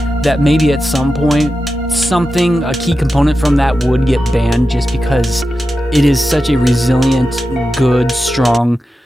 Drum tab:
HH |--x---x---x---xx|--x---x---x---xx|--x---x---x----x|--x---x---x---xx|

HH |--x---x---x---xx|--x---x---x---x-|